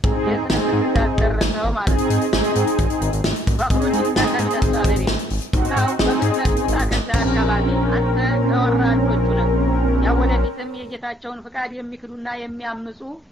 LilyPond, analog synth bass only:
\new Staff \with { instrumentName = "Analog synth bass" } { \clef bass \time 4/4 \key aes \mixolydian \tempo 4 = 131 aes,,16 r16 aes,16 r16 aes,,16 r16 aes,16 r16 aes,,16 r16 aes,,16 aes,,16 aes,,16 r16 aes,,16 r16 | aes,,16 r16 aes,16 r16 aes,,16 r16 aes,16 r16 aes,,16 r16 aes,,16 aes,,16 aes,,16 r16 aes,,16 r16 | aes,,16 r16 aes,16 r16 aes,,16 r16 aes,16 r16 aes,,16 r16 aes,,16 aes,,16 aes,,16 r16 aes,,16 r16 | aes,,16 r16 aes,16 r16 aes,,16 r16 aes,16 r16 aes,,16 r16 aes,,16 aes,,16 aes,,16 r16 bes,,8~ |
bes,,1~ | bes,,1 | }